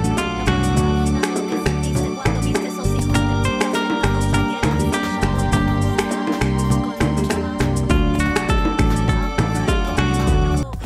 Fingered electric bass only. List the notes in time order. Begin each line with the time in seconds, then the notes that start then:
Already playing: A1
0.47 C2
0.77 D2
1.66 D2
2.25 A1
2.85 G1
4.04 G1
4.63 D2
5.23 F#1
5.52 G1
6.41 C2
7.01 D2
7.60 C2
7.90 D2
8.79 A1
9.38 A1
9.98 C2
10.28 D2